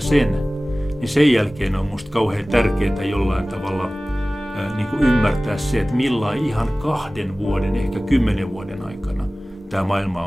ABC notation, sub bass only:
X:1
M:4/4
L:1/16
Q:"Swing 16ths" 1/4=97
K:Gm
V:1 name="Sub bass" clef=bass
D,,,3 z G,,,2 z4 F,,,2 z4 | G,,,3 z B,,,2 z4 G,,,2 z4 | D,,,3 z G,,,2 z4 F,,,2 z4 | G,,,3 z B,,,2 z4 G,,,2 z4 |]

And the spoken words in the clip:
sen, niin sen jälkeen on minusta kauhean tärkeää jollain tavalla– niin kuin ymmärtää se, että millä ihan kahden vuoden, ehkä kymmenen vuoden aikana tämä maailma